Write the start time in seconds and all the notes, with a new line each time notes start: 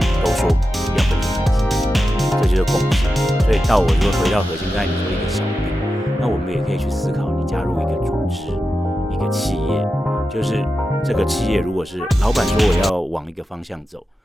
Already playing: G4 C5 F5
0.01 D#2 G3 C4 C#4 F4, kick, snare, closed hi-hat
0.14 closed hi-hat
0.26 A#1, open hi-hat
0.38 A#1 G3 C4 C#4 D#4, closed hi-hat
0.50 F2 G#3 D#4 G5, kick, closed hi-hat
0.62 closed hi-hat
0.74 F1 G#3 C4 D#4 G4, open hi-hat
0.87 F1, closed hi-hat
0.98 F2, kick, snare, closed hi-hat
1.10 G#3 C4 D#4 A#4, closed hi-hat
1.22 F1, open hi-hat
1.35 F1, closed hi-hat
1.46 A#3 C4 D#4 G4 A#4, kick, closed hi-hat
1.59 closed hi-hat
1.71 G#1, open hi-hat
1.83 G#1, closed hi-hat
1.95 G#3 C4 D#4 F4, kick, snare, closed hi-hat
2.08 closed hi-hat
2.19 C#3 D#4 C5 F5, open hi-hat
2.31 C#3 G#3 C4 D#4 F4, closed hi-hat
2.43 C#2, kick, closed hi-hat
2.56 closed hi-hat
2.67 C#3 G#3 C4 D#4 F4, open hi-hat
2.80 C#3, closed hi-hat
2.91 C#2, kick, snare, closed hi-hat
3.04 G#3 C4 D#4 A#4, closed hi-hat
3.16 C#3, open hi-hat
3.29 C#3, closed hi-hat
3.39 D#2 G3 C4 C#4 F4 G4, kick, closed hi-hat
3.53 snare, closed hi-hat
3.64 A#1, kick, open hi-hat
3.77 A#1, closed hi-hat
3.88 G3 C4 C#4 D#4, kick, snare, closed hi-hat
4.01 snare, closed hi-hat
4.12 A#1 G3 C4 C#4 F4, open hi-hat
4.25 A#1, snare, closed hi-hat
4.36 F2 G#3 D#4 G5, downlifter
4.60 F1 G#3 C4 D#4 G4
4.74 F1
4.85 F2
4.97 G#3 C4 D#4 A#4
5.10 F1
5.22 F1
5.33 G#2 A#3 C4 D#4 G4 A#4
5.58 G#1
5.70 G#1
5.82 G#2 G#3 C4 D#4 F4
6.06 C#3 D#4 C5 F5
6.18 C#3 G#3 C4 D#4 F4
6.30 C#2
6.54 C#3 G#3 C4 D#4 F4
6.67 C#3
6.79 C#2
6.91 G#3 C4 D#4 A#4
7.03 C#3 A#4
7.15 C#3
7.27 D#2 G3 C4 C#4 F4 G4
7.51 A#1 A#4
7.64 A#1
7.75 D#2 G3 C4 C#4 F4
8.00 A#1
8.12 A#1 G3 C4 C#4 D#4
8.24 F2 G#3 D#4 G5
8.48 F1 G#3 C4 D#4 G4
8.61 F1
8.72 F2
8.84 G#3 C4 D#4 A#4
8.96 F1
9.09 F1
9.20 G#2 A#3 C4 D#4 G4 A#4
9.45 G#1
9.57 G#1
9.68 G#2 G#3 C4 D#4 F4
9.93 C#3 D#4 C5 F5
10.05 C#3 G#3 C4 D#4 F4
10.17 C#2
10.41 C#3 G#3 C4 D#4 F4
10.54 C#3
10.66 C#2
10.78 G#3 C4 D#4 A#4
10.90 C#3 A#4
11.02 C#3
11.13 D#2 G3 C4 C#4 F4 G4
11.38 A#1
11.51 A#1
11.99 G4
12.10 F2 G#3 D#4 G5, kick, closed hi-hat, crash, shaker
12.24 closed hi-hat
12.35 F1 G#3 C4 D#4 G4, open hi-hat, shaker
12.48 F1, closed hi-hat, shaker
12.59 F2, kick, snare, closed hi-hat, shaker
12.72 G#3 C4 D#4 A#4, closed hi-hat, shaker
12.83 F1, open hi-hat, shaker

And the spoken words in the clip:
都说要跟着他一起打。嗯，这就是共识嘛。所以道，我说回到核心，刚才你说一个小兵，那我们也可以去思考，你加入一个组织。一个企业，就是这个企业，如果是老板说我要往一个方向走，